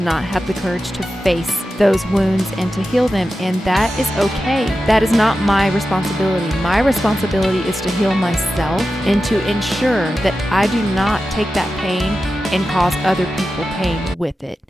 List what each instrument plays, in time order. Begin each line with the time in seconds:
Already playing: overdriven electric guitar A2 D3 E3 A3 D4, distorted electric guitar A3
0.10 picked electric bass B1, overdriven electric guitar B2 F#3 B3 D4, clean electric guitar D5, kick, ride, tambourine
0.22 tambourine
0.32 picked electric bass B1, distorted electric guitar B3, kick, ride, tambourine
0.36 distorted electric guitar F#3
0.45 snare
0.55 distorted electric guitar B2 F#3, snare, ride, tambourine
0.59 distorted electric guitar B3
0.67 tambourine
0.79 picked electric bass B1, distorted electric guitar B3, ride, tambourine
0.83 distorted electric guitar F#3
1.02 clean electric guitar F#5, ride
1.14 tambourine
1.25 picked electric bass B1, distorted electric guitar B3, kick, ride, tambourine
1.30 distorted electric guitar F#3
1.36 tambourine
1.47 distorted electric guitar B2 F#3 B3, clean electric guitar D5, snare, ride, tambourine
1.71 ride, tambourine
1.82 tambourine
1.92 picked electric bass A1, overdriven electric guitar A2 E3 G3 C#4 E4, clean electric guitar C#5, kick, ride
1.96 distorted electric guitar A3
2.16 picked electric bass A1, distorted electric guitar E3 A3, kick, ride, tambourine
2.38 distorted electric guitar A2 E3 A3, snare, ride, tambourine
2.51 snare
2.61 picked electric bass A1, distorted electric guitar E3 A3, ride
2.72 tambourine
2.84 ride
2.95 tambourine
3.07 picked electric bass A1, distorted electric guitar E3 A3, kick, ride, tambourine
3.18 tambourine
3.28 distorted electric guitar A2 E3 A3, snare, ride, tambourine
3.41 tambourine
3.53 ride, tambourine
3.64 tambourine
3.74 picked electric bass D2, overdriven electric guitar D3 F#3 A3, clean electric guitar A4, kick, crash
3.78 overdriven electric guitar D4
3.87 tambourine
3.98 overdriven electric guitar F#3 A3 D4, tambourine
4.21 overdriven electric guitar D3 F#3 A3 D4, clean electric guitar G4, snare, tambourine, crash
4.43 overdriven electric guitar F#3 A3 D4, clean electric guitar F#4, tambourine
4.56 tambourine
4.65 picked electric bass D2, distorted electric guitar D3 A3 D4, kick, crash
4.70 clean electric guitar E4
4.90 kick, tambourine
5.11 picked electric bass D2, overdriven electric guitar D3 F#3 A3 D4, clean electric guitar D4, snare, tambourine, crash
5.24 snare, tambourine
5.33 picked electric bass D2, overdriven electric guitar F#3 A3 D4, tambourine
5.48 kick, snare
5.56 picked electric bass D2, overdriven electric guitar D3 F#3 A3 D4, kick, crash
5.60 clean electric guitar D4
5.70 tambourine
5.80 overdriven electric guitar F#3 A3 D4, tambourine
6.03 overdriven electric guitar D3 F#3 A3, snare, tambourine, crash
6.07 overdriven electric guitar D4
6.16 tambourine
6.26 overdriven electric guitar F#3 A3 D4, tambourine
6.38 tambourine
6.49 picked electric bass D2, distorted electric guitar D3 A3 D4, clean electric guitar C#4, kick, tambourine, crash
6.72 clean electric guitar D4, kick, tambourine
6.95 picked electric bass D2, overdriven electric guitar D3 F#3 A3 D4, snare, tambourine, crash
7.08 snare, tambourine
7.17 picked electric bass F#2, overdriven electric guitar F#3 A3 D4, tambourine
7.31 kick, tambourine
7.40 picked electric bass B1, overdriven electric guitar B2 F#3 B3 D4, kick, crash
7.44 clean electric guitar A4
7.54 tambourine
7.64 overdriven electric guitar F#3 B3 D4, tambourine
7.85 overdriven electric guitar B2 F#3 B3 D4, snare, tambourine, crash
7.98 tambourine
8.09 overdriven electric guitar F#3 B3 D4, clean electric guitar F#4, tambourine
8.22 tambourine
8.33 picked electric bass B1, distorted electric guitar B2 F#3 B3, clean electric guitar E4, kick, tambourine, crash
8.55 kick, tambourine
8.77 picked electric bass B1, overdriven electric guitar B2 F#3 B3 D4, clean electric guitar D4, snare, tambourine, crash
8.91 snare
9.00 picked electric bass B1, overdriven electric guitar F#3 B3 D4, clean electric guitar D4, tambourine
9.13 kick, tambourine
9.21 picked electric bass B1, overdriven electric guitar B2 F#3 B3 D4, tambourine
9.25 clean electric guitar D4, kick, crash
9.36 tambourine
9.45 overdriven electric guitar F#3 B3 D4, tambourine
9.60 tambourine
9.68 overdriven electric guitar B2 F#3 B3 D4, snare, tambourine, crash
9.81 tambourine
9.92 overdriven electric guitar F#3 B3 D4, tambourine
10.05 tambourine
10.15 picked electric bass B1, distorted electric guitar B2 F#3 B3, clean electric guitar C#4, kick, tambourine, crash
10.29 tambourine
10.39 clean electric guitar D4, kick, tambourine
10.52 tambourine
10.60 picked electric bass B1, overdriven electric guitar B2 F#3 B3 D4, snare, tambourine, crash
10.76 snare
10.84 picked electric bass B1, overdriven electric guitar F#3 B3 D4, tambourine
10.97 kick, snare, tambourine
11.07 picked electric bass D2, overdriven electric guitar D3 F#3 A3, clean electric guitar F#4, kick, crash
11.12 overdriven electric guitar D4
11.21 tambourine
11.30 overdriven electric guitar F#3 A3 D4, tambourine
11.53 overdriven electric guitar D3 F#3 A3 D4, snare, tambourine, crash
11.77 overdriven electric guitar F#3 A3 D4, clean electric guitar F#4, tambourine
11.89 tambourine
12.00 picked electric bass D2, distorted electric guitar D3 A3 D4, clean electric guitar E4, kick, tambourine, crash
12.23 clean electric guitar D4, kick, tambourine
12.43 picked electric bass D2, overdriven electric guitar D3 F#3 A3 D4, clean electric guitar E4, snare, tambourine, crash
12.58 snare, tambourine
12.66 picked electric bass D2, overdriven electric guitar F#3 A3 D4, clean electric guitar F#4
12.70 tambourine
12.80 kick, snare
12.89 picked electric bass D2, overdriven electric guitar D3 F#3 A3 D4, clean electric guitar F#4, kick, crash
13.12 overdriven electric guitar F#3 A3 D4, tambourine
13.35 overdriven electric guitar D3 F#3 A3 D4, snare, tambourine, crash
13.39 clean electric guitar G4
13.50 tambourine
13.59 overdriven electric guitar F#3 A3 D4, clean electric guitar A4, tambourine
13.71 tambourine
13.82 picked electric bass D2, distorted electric guitar D3 A3 D4, kick, tambourine, crash
14.06 kick, tambourine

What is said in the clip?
not have the courage to face those wounds and to heal them. And that is okay. That is not my responsibility. My responsibility is to heal myself and to ensure that I do not take that pain and cause other people pain with it.